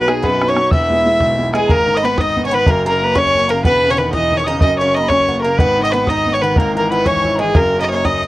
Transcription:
Already playing: B1
0.01 B4
0.07 F#3 G#3 B3 D#4 G#4 G#5, bodhran
0.22 F#2 B3 B4 B5, bodhran
0.42 F#3 B3 D#4, bodhran
0.48 C#4 C#5 C#6
0.56 F#3 B3 D#4, bodhran
0.71 E1 E2 E4 E5 E6, bodhran
0.90 G#3 B3 E4, bodhran
1.05 G#3 B3 E4
1.20 B1, bodhran
1.37 G#3 B3 E4
1.53 G#3 B3 E4 G#4 G#5, bodhran
1.68 G#1 G#2 A#3 A#4 A#5, bodhran
1.79 bodhran
1.87 D#3
1.95 D#4 D#5 D#6
2.02 B3 B4 B5
2.18 D#4 D#5 D#6, bodhran
2.27 bodhran
2.36 B3, bodhran
2.44 C#4 C#5 C#6
2.51 D#3 B3 B4 B5
2.66 F#1 F#2 A#3 A#4 A#5, bodhran
2.76 bodhran
2.85 C#3 A#3 A#5
2.89 A#4
3.01 A#3 B4
3.15 C#4 C#5 C#6, bodhran
3.25 C#4, bodhran
3.34 A#3, bodhran
3.39 C#4
3.48 C#3 A#3 A#4 A#5
3.64 E1 E2 B3 B4 B5, bodhran
3.74 bodhran
3.83 C#3
3.90 C#4 C#5 C#6
3.97 D#3 B3 B4 B5
4.13 E3 D#4 D#5 D#6, bodhran
4.22 bodhran
4.31 D#3, bodhran
4.37 C#4 C#5 C#6
4.44 C#3 D#4 D#5 D#6
4.59 F#1 F#2 D#4 D#5 D#6, bodhran
4.70 bodhran
4.78 C#3 C#4 C#5 C#6
4.94 A#3 D#4 D#5
5.02 B5
5.08 C#4 C#5 C#6, bodhran
5.20 bodhran
5.28 A#3 B3, bodhran
5.42 C#3 A#3 A#4 A#5
5.58 G#1 G#2 B3 B4 B5, bodhran
5.68 bodhran
5.78 D#3
5.83 D#4 D#5 D#6
5.91 B3 B4 B5
6.06 D#4 D#5 D#6, bodhran
6.17 bodhran
6.25 B3, bodhran
6.33 C#4 C#5 C#6
6.42 D#3 B3 B4 B5
6.56 G#1 G#2 A#3 A#4 A#5, bodhran
6.75 E3 A#3 A#4 A#5
6.90 B3 E4 B4 B5
7.06 E3 C#4 C#5 C#6, bodhran
7.15 bodhran
7.24 E4, bodhran
7.35 G#3 A#5
7.40 E3 G#4 G#5
7.55 F#1 F#2 A#3 A#4 A#5, bodhran
7.65 bodhran
7.73 C#3
7.80 D#4 D#5 D#6
7.89 A#3 C#5
8.04 C#4 D#4 D#5 D#6, bodhran
8.13 bodhran
8.22 A#3 D#4, bodhran

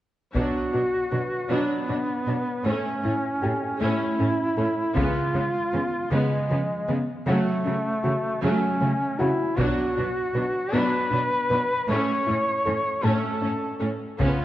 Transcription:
0.34 B2 F#3 B3 D4 F#4, taiko
0.73 B2 F#3 D4 F#4
1.11 B2 F#3 D4 B4
1.50 B2 F#3 B3 D4 C#5
1.88 B2 F#3 D4
2.27 B2 F#3 D4 B4
2.65 A2 A3 C#4
3.04 A2 A3 C#4 E4
3.42 A2 A3 C#4 G4 A4 G5
3.80 A2 A3 C#4 E4
4.19 A2 A3 C#4
4.57 A2 A3 C#4 A4
4.96 C#3 G#3 B3 F4, taiko
5.34 C#3 G#3 B3
5.73 C#3 G#3 B3
6.11 C#3 G#3 B3
6.50 C#3 F3 G#3 B3
6.88 C#3 G#3 B3
7.26 C#3 F#3 A3 F#5
7.65 C#3 F#3 A3 C#4
8.04 C#3 F#3 A3 F#4
8.42 C#3 F#3 A3 C#4
8.80 C#3 F#3 A3
9.19 C#3 F#3 A3 E4 F#4 F#5
9.58 B2 F#3 B3 D4 F#4, taiko
9.96 B2 F#3 D4 F#4
10.35 B2 F#3 D4 B4
10.73 B2 F#3 B3 D4 B4
11.11 B2 F#3 D4
11.50 B2 F#3 D4 B4
11.88 A2 A3 C#4 C#5
12.27 A2 A3 C#4 E4
12.65 A2 A3 C#4 A4
13.03 A2 A3 C#4 A4 A5
13.42 A2 A3 C#4
13.80 A2 A3 C#4 A4
14.19 C#3 B3 C#4 F4, taiko

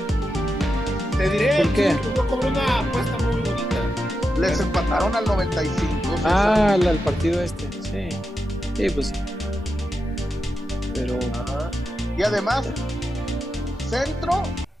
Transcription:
Already playing: G3 A#3 D4 A#4
0.09 G1 G3 A4, kick, closed hi-hat
0.22 G4, closed hi-hat
0.35 G1 A#3 D4 G4 D5, closed hi-hat, high conga
0.48 D4, closed hi-hat
0.61 G1 G2 A#4, kick, snare, closed hi-hat
0.74 A#3 C4 D4 G4 F5, closed hi-hat
0.87 G1 D4, closed hi-hat
1.00 F3, closed hi-hat
1.12 D2 G3 A#3 D4 G4 D5, kick, closed hi-hat
1.25 G4, closed hi-hat, high conga
1.38 D2 G4, closed hi-hat
1.51 A#3 D4 G4 D5, closed hi-hat
1.64 G1 G2 C5, kick, snare, closed hi-hat
1.77 C4
1.90 G1 A#3 D4 G4 D5, closed hi-hat
2.03 F3, closed hi-hat
2.16 F1 G3 A#4, kick, closed hi-hat
2.29 G4, closed hi-hat
2.42 G1 A#3 D4 G4 A4 D5, closed hi-hat, high conga
2.55 D4, closed hi-hat
2.68 A#1 G2 C5, kick, snare, closed hi-hat
2.80 A#3 C4 D4 G4 F5, closed hi-hat
2.93 A#1 D4, closed hi-hat, high conga
3.06 F3, closed hi-hat
3.19 A#1 A#3 C4 D4 F4 A#4 C5, kick, closed hi-hat
3.32 A#4, closed hi-hat, high conga
3.45 A#1 A#4 D5, closed hi-hat
3.58 A#3 D4 F4 C5, closed hi-hat
3.71 A#1 A#2 A#4, kick, snare, closed hi-hat
3.84 D4
3.97 A#2 A#3 D4 F4 A#4 C5, closed hi-hat
4.10 A3, closed hi-hat
4.23 A#1 A#3 C5, kick, closed hi-hat
4.36 A#4, closed hi-hat
4.48 A#1 A#3 D4 F4 A#4 C5, closed hi-hat, high conga
4.61 F4, closed hi-hat
4.74 A#1 A#2 C5, kick, snare, closed hi-hat
4.87 A#3 D4 F4 D5, closed hi-hat
5.00 A#1 F4, closed hi-hat
5.13 A3, closed hi-hat
5.26 F1 F3 A3 D4 F4 A4 C5, kick, closed hi-hat
5.39 F4, closed hi-hat, high conga
5.52 C2 F4, closed hi-hat
5.65 A3 C4 D4 F4 C5, closed hi-hat
5.78 F1 F2, kick, snare, closed hi-hat
5.91 A3, closed hi-hat
6.04 F1 A3 C4 D4 F4 G4 C5, closed hi-hat
6.17 D3, closed hi-hat
6.30 D1 F3 A4, kick, closed hi-hat, high conga
6.43 F4, closed hi-hat
6.55 D1 F4, closed hi-hat, high conga
6.68 A3 C4 D4 F4 C5, closed hi-hat
6.81 F1 F2, kick, snare, closed hi-hat
6.94 A3, closed hi-hat, high tom
7.07 F1 A3 C4 D4 F4 D5, closed hi-hat, mid tom, high conga
7.20 D3, closed hi-hat, mid tom
7.33 G1 G3 A#3 D4 G4 D5, closed hi-hat
7.46 closed hi-hat
7.59 G1, closed hi-hat
7.72 A#3 D4 G4 D5, closed hi-hat
7.85 G1, closed hi-hat
8.11 G2 A#3 D4 G4 D5, closed hi-hat
8.24 closed hi-hat
8.37 G1, closed hi-hat
8.50 closed hi-hat
8.62 G1 A#3 D4 G4 D5, closed hi-hat
8.75 closed hi-hat
8.88 G1, closed hi-hat
9.01 A#3 D4 G4 F5, closed hi-hat
9.14 G1, closed hi-hat
9.27 closed hi-hat
9.40 D2 A#3 D4 G4 D5, closed hi-hat
9.53 closed hi-hat
9.66 D2, closed hi-hat
9.79 A#3 D4 G4 D5, closed hi-hat
9.92 G1, closed hi-hat
10.18 G1 A#3 D4 G4 D5, closed hi-hat
10.31 closed hi-hat
10.43 F1, closed hi-hat
10.56 closed hi-hat
10.69 G1 A#3 D4 G4 D5, closed hi-hat
10.82 closed hi-hat
10.95 A#1, closed hi-hat
11.08 A#3 D4 G4 F5, closed hi-hat
11.21 A#1, closed hi-hat
11.34 closed hi-hat
11.47 A#1 A#3 C4 D4 F4 C5, closed hi-hat
11.60 closed hi-hat
11.73 A#1, closed hi-hat
11.86 A#3 D4 F4 C5, closed hi-hat
11.99 A#1, closed hi-hat
12.24 A#2 A#3 D4 F4 C5, closed hi-hat
12.38 closed hi-hat
12.50 A#1, closed hi-hat
12.63 closed hi-hat
12.76 A#1 A#3 D4 F4 C5, closed hi-hat
12.89 closed hi-hat
13.02 A#1, closed hi-hat
13.15 A#3 D4 F4 D5, closed hi-hat
13.28 A#1, closed hi-hat
13.41 closed hi-hat
13.54 F1 F3 A3 D4 F4 A4 C5, closed hi-hat
13.67 closed hi-hat
13.80 C2, closed hi-hat
13.93 A3 D4 F4 C5, closed hi-hat
14.06 F1, closed hi-hat
14.31 F1 A3 D4 F4 C5, closed hi-hat
14.44 closed hi-hat
14.57 D1, closed hi-hat

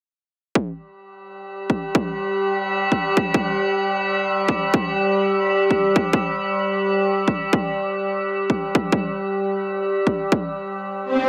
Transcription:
0.55 G3 G4, kick
1.70 kick
1.95 kick
2.92 kick
3.17 kick
3.34 kick
4.48 kick
4.74 kick
5.71 kick
5.96 kick
6.13 kick
7.28 kick
7.53 kick
8.50 kick
8.75 kick
8.92 kick
10.07 kick
10.32 kick
11.02 swell

